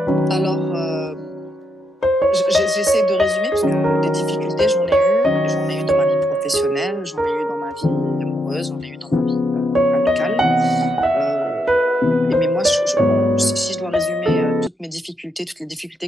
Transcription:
Already playing: B4
0.07 D#3 F#3 C#4
2.03 C5
2.22 C#5
2.55 D#5
2.87 C#5
3.20 D#5
3.52 G#4
3.62 D#3 F#3 C#4
3.84 A#4
4.59 C5
4.85 C5
4.92 C#5
5.24 D#3 F#3 C#4 D#5
5.89 C#5
6.54 G#4
7.18 A#4
7.83 D3 F3 C4
9.11 C#3 F3 B3
9.75 C#5
10.07 D#5
10.39 C3 E3 B3 F#5
10.98 F#5
11.03 E5
11.67 B4
12.02 C3 E3 B3
12.32 C5
12.65 D5
12.97 G#2 F#3 B3 C#5
13.93 D#5
14.26 C#3 F3 B3 A4

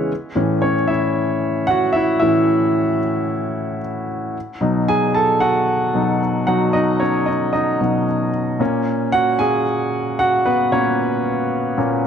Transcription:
Already playing: C#3 E3 G#3 B3 C#4 B4 C#5
0.35 A2 E3 C#4
0.62 C#4 C#5
0.88 E4 E5
1.67 F#4 F#5
1.93 E4 E5
2.20 A2 E3 C#4 E4 E5
4.61 B2 F#3 D#4
4.88 G#4 G#5
5.14 A4 A5
5.40 F#4 F#5
5.94 B2 F#3 D#4
6.47 B2 F#3 D#4 F#4 F#5
6.73 D#4 D#5
7.00 C#4 C#5
7.26 D#4 D#5
7.53 D#4 D#5
7.81 B2 F#3 D#4
8.60 A#2 A#3 C#4
9.12 F#4 F#5
9.39 A#2 A#3 C#4 G#4 G#5
10.19 F#4 F#5
10.46 B3 B4
10.72 A#2 A#3 C#4 C#5
11.78 A#2 A#3 C#4

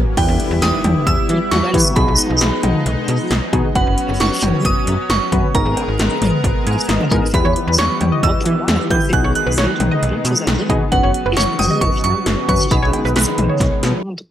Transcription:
Already playing: F#3 A#3 C#4, swell
0.17 E2 G3 B3 E4 G4 B4 G5, kick, closed hi-hat, crash, impact
0.28 E2
0.40 closed hi-hat
0.51 E2
0.62 E2 D#6, snare, closed hi-hat
0.84 E2, closed hi-hat, mid tom, cowbell
1.07 E2 E6, kick, closed hi-hat
1.29 E3, closed hi-hat
1.51 E2 C#6, snare, closed hi-hat
1.74 E3 B3 E4 G4 B4, kick, closed hi-hat, mid tom
1.96 B1 G#3 B3 D#4 F#4 G#4 B5, kick, closed hi-hat
2.08 B1
2.19 closed hi-hat
2.30 B1
2.41 B1, snare, closed hi-hat
2.63 B1, closed hi-hat, mid tom, cowbell
2.86 B1, closed hi-hat
3.08 B2, closed hi-hat
3.31 B1, snare, closed hi-hat
3.53 B2 B3 D#4 F#4 G#4, kick, closed hi-hat, mid tom
3.75 F#1 F#3 B3 C#4 F#4 B4 F#5, kick, closed hi-hat
3.87 F#1
3.98 closed hi-hat
4.09 F#1
4.20 F#1 C#6, snare, closed hi-hat
4.42 F#1, closed hi-hat, mid tom, cowbell
4.65 F#1 D#6, kick, closed hi-hat
4.87 F#2, closed hi-hat
5.10 F#1 C#6, snare, closed hi-hat
5.32 F#2 B3 C#4 F#4 B4, kick, closed hi-hat, mid tom
5.55 G#1 G#3 B3 D#4 G#4 A#4 A#5, kick, closed hi-hat
5.66 G#1
5.77 closed hi-hat, cowbell
5.88 G#1
5.99 G#1, snare, closed hi-hat
6.22 G#1, closed hi-hat, mid tom
6.44 G#1, kick, closed hi-hat
6.67 G#2 G#5, closed hi-hat
6.89 G#1 D#5, snare, closed hi-hat
7.01 mid tom
7.11 G#2 B3 D#4 G#4 A#4, kick, closed hi-hat
7.34 E2 E3 G3 B3 E4 G4 B4 B5, kick, closed hi-hat
7.45 E2 C#5
7.56 closed hi-hat
7.67 E2 B4
7.78 E2 C#5 C#6, snare, closed hi-hat
8.01 E2, closed hi-hat, mid tom, cowbell
8.12 D#5
8.23 E2 E6, kick, closed hi-hat
8.45 E3, closed hi-hat
8.68 E2, snare, closed hi-hat
8.90 E3 B3 E4 G4 B4 G6, kick, closed hi-hat, mid tom
9.13 B1 D#3 G#3 B3 D#4 F#4 G#4 F#6, kick, closed hi-hat
9.24 B1 C#5
9.35 F#6, closed hi-hat
9.47 B1 B4
9.58 B1 C#5, snare, closed hi-hat
9.80 B1, closed hi-hat, mid tom, cowbell
9.91 D#5
10.03 B1, closed hi-hat
10.25 B2, closed hi-hat
10.47 B1, snare, closed hi-hat
10.69 B2 B3 D#4 F#4 G#4 D#5, kick, closed hi-hat, mid tom
10.92 F#1 C#3 F#3 B3 C#4 F#4 B4 F#5, kick, closed hi-hat
11.03 F#1 C#5
11.14 closed hi-hat
11.26 F#1 B4
11.37 F#1 C#5 C#6, snare, closed hi-hat
11.59 F#1 D#6, closed hi-hat, mid tom, cowbell
11.71 D#5
11.81 F#1 C#6, kick, closed hi-hat
12.04 F#2 C#6, closed hi-hat
12.26 F#1, snare, closed hi-hat
12.48 F#2 B3 C#4 F#4 B4 C#6, kick, closed hi-hat, mid tom
12.71 B1 D#3 G#3 B3 D#4 F#4 G#4 B5, kick, closed hi-hat
12.82 B1 C#5
12.93 closed hi-hat, cowbell
13.05 B1 B4
13.16 B1 B4, snare, closed hi-hat
13.38 B1, closed hi-hat, mid tom
13.49 C#5
13.60 B1, kick, snare, closed hi-hat
13.83 B2, snare, closed hi-hat

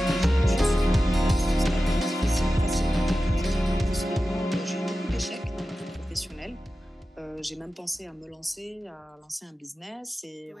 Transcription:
Already playing: F#3 F4 C#5, sub drop
0.07 snare, tambourine, triangle
0.23 C#2 A#4, snare, ride, tambourine
0.43 F#3 G#3 C#4 F4, kick
0.57 D#1 C4 D#4 G#4, ride, tambourine
0.61 F4
0.78 tambourine
0.94 kick, ride, tambourine
1.14 triangle
1.29 kick, ride, tambourine
1.49 tambourine
1.65 snare, ride, tambourine
1.86 snare, triangle
2.00 C4 D#4 F4, ride, tambourine
2.22 A#1, snare, tambourine
2.37 D#1, ride, tambourine
2.57 kick
2.73 D#1, ride, tambourine
2.93 snare, tambourine
3.08 snare, ride, tambourine
3.29 kick
3.43 F#3 G#3 C#4 F4, ride, tambourine
3.66 tambourine
3.80 D#1, kick, ride
4.16 kick, ride
4.52 snare, ride
4.88 ride
5.08 A#1, snare
5.23 ride
5.43 kick
5.58 snare, ride
5.69 snare, ride
5.78 snare, ride
5.86 snare, ride
5.94 C#2, snare, ride
6.15 F#3 G#3 C#4 F4, kick
6.30 D#1 C4 D#4, ride
6.34 F4
6.66 kick, ride
7.02 kick, ride
7.38 snare, ride
7.59 snare
7.73 C4 D#4, ride
7.77 F4
7.93 A#1, snare
8.08 D#1, ride
8.29 kick
8.44 D#1, ride
8.66 snare
8.81 D#1, snare, ride
9.01 D#1, kick
9.17 D#1, ride

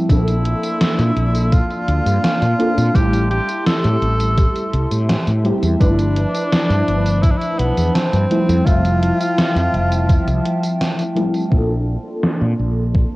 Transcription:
Already playing: F3 G3 A3 C4 E4 A5
0.09 A#1 F3 A#3 C4 D4 E4 A4 D5 C6, kick, closed hi-hat, tambourine
0.28 closed hi-hat, tambourine
0.45 closed hi-hat
0.63 closed hi-hat, tambourine
0.81 snare, closed hi-hat, tambourine
0.99 A#2, closed hi-hat, tambourine
1.16 A#1, closed hi-hat
1.35 closed hi-hat, tambourine
1.52 F4, kick, closed hi-hat, tambourine
1.70 closed hi-hat, tambourine
1.88 D2, closed hi-hat
2.06 G2, closed hi-hat, tambourine
2.24 snare, closed hi-hat, tambourine
2.42 A#2, closed hi-hat, tambourine
2.59 A#3 C4 D4 F4 A4, closed hi-hat
2.78 A#2, closed hi-hat, tambourine
2.93 A1 G3 A3 C4 E4 G4 E5, kick, closed hi-hat, tambourine
3.13 closed hi-hat, tambourine
3.30 G4, closed hi-hat
3.49 closed hi-hat, tambourine
3.66 A4, snare, closed hi-hat, tambourine
3.84 A2, closed hi-hat, tambourine
4.02 A1, closed hi-hat
4.20 closed hi-hat, tambourine
4.38 kick, closed hi-hat, tambourine
4.56 closed hi-hat, tambourine
4.73 C2, closed hi-hat
4.91 A2, closed hi-hat, tambourine
5.09 snare, closed hi-hat, tambourine
5.27 A2, closed hi-hat, tambourine
5.44 G3 A3 C4 E4 G4, closed hi-hat
5.63 E2, closed hi-hat, tambourine
5.79 G1 F3 A3 D4 E4 B4 A5 B5, kick, closed hi-hat, tambourine
5.99 closed hi-hat, tambourine
6.16 closed hi-hat
6.35 closed hi-hat, tambourine
6.52 snare, closed hi-hat, tambourine
6.70 G2, closed hi-hat, tambourine
6.88 G1, closed hi-hat
7.06 closed hi-hat, tambourine
7.22 E4, kick, closed hi-hat, tambourine
7.30 D4
7.37 E4
7.42 closed hi-hat, tambourine
7.59 B1 B3, closed hi-hat
7.77 E2, closed hi-hat, tambourine
7.95 C4, snare, closed hi-hat, tambourine
8.13 G2, closed hi-hat, tambourine
8.30 F3 G3 A3 C4 E4 E5 G5 A5, closed hi-hat
8.49 F2, closed hi-hat, tambourine
8.65 F1 F3 G3 A3 C4 F4 E5, kick, closed hi-hat, tambourine
8.85 closed hi-hat, tambourine
9.03 closed hi-hat
9.21 closed hi-hat, tambourine
9.38 snare, closed hi-hat, tambourine
9.56 F2, closed hi-hat, tambourine
9.74 F1, closed hi-hat
9.92 closed hi-hat, tambourine
10.09 kick, closed hi-hat, tambourine
10.27 C2, closed hi-hat, tambourine
10.45 closed hi-hat
10.63 closed hi-hat, tambourine
10.81 snare, closed hi-hat, tambourine
10.99 closed hi-hat, tambourine
11.15 F3 G3 A3 C4 E4, closed hi-hat
11.34 closed hi-hat, tambourine
11.50 A#1 A#3 C4 D4 F4 A4 D5 A5 C6, kick
12.23 snare
12.41 A#2
12.59 A#1
12.95 kick

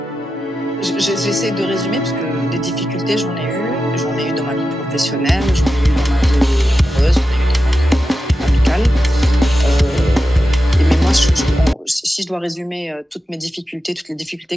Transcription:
Already playing: B2 C#4 E4 A4 C#5 E5
2.30 B2 C#4 E4 A4 C#5 E5
5.29 B1, kick, ride
5.40 snare
5.48 kick, ride
5.58 kick
5.66 snare, ride
5.85 kick, ride
5.96 snare
6.05 ride
6.22 B1, snare, ride
6.33 ride
6.41 snare, open hi-hat
6.52 ride
6.60 ride
6.79 B1, kick, ride
6.98 kick, ride
7.08 kick
7.16 snare, ride
7.55 ride
7.73 D2, ride
7.92 C#2, snare, ride
8.02 snare
8.10 snare, ride
8.29 B1, kick, ride
8.39 snare
8.48 kick, ride
8.58 kick
8.66 snare, ride
8.85 kick, ride
8.95 snare
9.05 ride
9.23 B1, snare, ride
9.34 ride
9.42 snare, open hi-hat
9.51 ride
9.60 ride
9.79 B1, kick, ride
9.98 kick, ride
10.07 kick
10.16 snare, ride
10.36 kick, ride
10.53 ride
10.73 D2, ride
10.91 snare, ride
11.02 snare, ride
11.06 snare, ride
11.10 A1, snare, ride
11.28 B1, kick, ride
11.39 snare
11.48 kick, ride
11.58 kick
11.67 snare, ride

